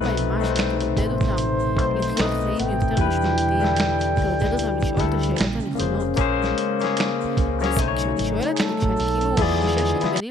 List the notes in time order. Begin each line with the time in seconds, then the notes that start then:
Already playing: B1 B2 C3 A3 C4 D#4 B4
0.02 snare, shaker
0.17 closed hi-hat, shaker
0.39 A3 C4 D#4, shaker
0.44 B4, snare
0.50 C5
0.56 finger snap, snare, closed hi-hat, shaker
0.60 finger snap
0.80 closed hi-hat, shaker
0.97 A1 C5, kick, closed hi-hat, shaker
1.20 kick, snare, shaker
1.37 closed hi-hat, shaker
1.59 shaker
1.76 B1 A3 C4 D#4, kick, closed hi-hat
1.80 C5
2.02 closed hi-hat, shaker
2.16 B1 A3 C4 D#4, finger snap, snare, closed hi-hat, shaker
2.20 B4 D#5, finger snap
2.41 shaker
2.56 A1, closed hi-hat, shaker
2.60 G5
2.81 kick, shaker
2.97 E2 D3 G3 D4 E4, kick, closed hi-hat, shaker
3.01 B4
3.21 snare, shaker
3.38 closed hi-hat, shaker
3.60 G3 D4 E4, shaker
3.64 A4, snare
3.76 finger snap, snare, closed hi-hat, shaker
3.80 finger snap
4.00 closed hi-hat, shaker
4.16 D2, kick, open hi-hat, shaker
4.39 kick, shaker
4.44 snare
4.57 closed hi-hat, shaker
4.80 kick, shaker
4.96 D2 G3 D4 E4, kick, closed hi-hat, shaker
5.00 A4
5.22 closed hi-hat, shaker
5.37 A#1 C#3 G#3 A#3 C#4, finger snap, closed hi-hat, shaker
5.41 finger snap, snare
5.60 shaker
5.75 A#3 C#4 G#4, shaker
5.80 F1 C5, closed hi-hat
6.00 shaker
6.16 A#1 C#3 G#3 A#3 C#4 G#4, kick, closed hi-hat, shaker
6.21 C5
6.42 snare, shaker
6.58 closed hi-hat
6.80 A#3 C#4 G#4, closed hi-hat, shaker
6.85 C#5, snare
6.97 finger snap, snare, closed hi-hat, shaker
7.01 finger snap
7.21 muted fingered electric bass stroke, shaker
7.37 C#2, kick, closed hi-hat, shaker
7.60 A#3 C#4, closed hi-hat, shaker
7.64 G#4 C#5, snare
7.76 B1 C#3 F#3 A3 D#4 G#5, kick, closed hi-hat, shaker
7.81 C5
7.88 C#5
8.00 shaker
8.17 A1, closed hi-hat, shaker
8.41 closed hi-hat, shaker
8.53 G#4, finger snap, closed hi-hat, shaker
8.60 A4, finger snap, snare
8.80 A1, kick, shaker
8.96 B1, open hi-hat, shaker
9.21 closed hi-hat, shaker
9.37 E2 D3 E3 F3 G#3 B3 E4 F4 G#4, kick, closed hi-hat, crash, shaker
9.42 G#4 D5
9.61 snare, shaker
9.77 closed hi-hat, shaker
10.00 B3 E4 F4 G#4, muted fingered electric bass stroke, snare, closed hi-hat, shaker
10.05 E5
10.16 finger snap, closed hi-hat, shaker